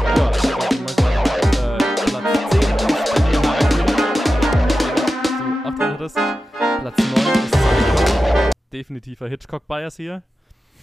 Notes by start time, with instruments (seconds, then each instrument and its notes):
Already playing: wobble bass C2, riser
0.06 horn section A#3 D4 D#4 A#4
0.16 kick, snare
0.33 closed hi-hat
0.35 closed hi-hat
0.38 closed hi-hat
0.40 closed hi-hat
0.42 wobble bass C2, snare, closed hi-hat
0.44 closed hi-hat
0.61 closed hi-hat
0.71 snare
0.88 closed hi-hat
0.98 wobble bass F2, kick, snare, closed hi-hat
1.25 snare
1.42 horn section G3 A#3 D4 D#4 G4, kick, closed hi-hat
1.53 snare, closed hi-hat
1.80 horn section G3 A#3 D4 D#4 G4, snare
1.97 wobble bass C2, closed hi-hat
2.07 snare, closed hi-hat
2.24 horn section A#3 D4 D#4 A#4
2.35 wobble bass A#1, snare
2.51 kick, closed hi-hat
2.62 snare, closed hi-hat
2.79 closed hi-hat
2.89 wobble bass A#1, snare
3.06 closed hi-hat
3.16 wobble bass A#1, kick, snare, closed hi-hat
3.33 snare
3.44 snare
3.61 horn section G#3 C4 D4 F4 G#4, kick, snare, closed hi-hat
3.71 wobble bass D2, snare, closed hi-hat
3.88 snare
3.98 horn section G#3 C4 D4 F4 G#4, snare
4.15 wobble bass G#1, snare, closed hi-hat
4.25 wobble bass A#1, kick, snare, closed hi-hat
4.42 horn section A#3 C4 D4 F4 A#4, snare
4.53 kick
4.70 snare, closed hi-hat
4.80 wobble bass A#1, snare, closed hi-hat
4.97 snare, closed hi-hat
5.07 snare
5.24 snare, closed hi-hat
5.79 horn section G#3 C4 D4 F4 G#4
6.16 horn section G#3 C4 D4 F4 G#4
6.61 horn section A#3 C4 D4 F4 A#4
6.98 snare
7.16 snare
7.25 horn section C4 D4 F4 C5
7.35 snare
7.53 wobble bass C2, horn section G3 A#3 D4 D#4 G4, kick, closed hi-hat, crash, sub drop
7.80 wobble bass A#1, snare
7.97 horn section G3 A#3 D4 D#4 G4, closed hi-hat
8.07 clap, closed hi-hat
8.35 horn section G3 A#3 D4 D#4 G4